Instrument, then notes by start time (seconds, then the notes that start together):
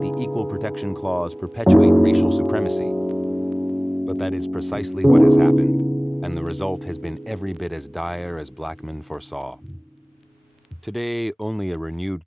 felt piano
Already playing: C#3 B3 D#4 E4 G#4
1.66 F#2 A#3
1.71 D#4 E4
1.76 G#4
5.04 C#3
5.09 B3
5.13 D#4
5.18 E4
5.23 G#4